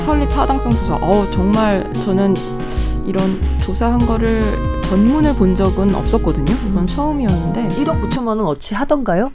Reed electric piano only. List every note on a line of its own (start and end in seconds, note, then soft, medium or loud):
0.00 0.66 D#3 medium
0.00 0.68 F#3 medium
0.00 0.69 F5 loud
0.68 1.89 C3 medium
0.68 1.90 A#3 medium
0.75 1.92 F#4 medium
1.92 3.95 C3 medium
1.92 3.96 A#3 medium
1.99 3.98 F#4 loud
3.97 5.18 C3 medium
3.97 5.19 A#3 medium
4.03 5.21 F#4 medium
5.20 7.23 C3 medium
5.20 7.25 A#3 medium
5.27 7.26 F#4 medium
7.26 8.16 D#3 medium
7.26 8.16 F#3 medium
7.33 8.16 F5 medium